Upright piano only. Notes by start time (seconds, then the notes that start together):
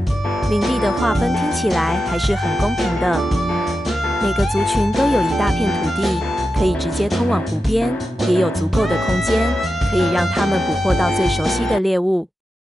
0.96 B3 D4 F4 G4 A4
3.13 B3 D4 F4 G4 A4
5.29 B3 D4 F4 G4 A4
6.55 C4 D4 E4 F#4 A4
8.18 C4 D4 E4 F#4 B4
8.73 B3 C#4 E4 G4 A4
10.36 B3 C#4 E4 G4 A4
10.89 B3 D4 F4 G4 A4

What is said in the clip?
领地的划分听起来还是很公平的。每个族群都有一大片土地，可以直接通往湖边，也有足够的空间可以让他们捕获到最熟悉的猎物。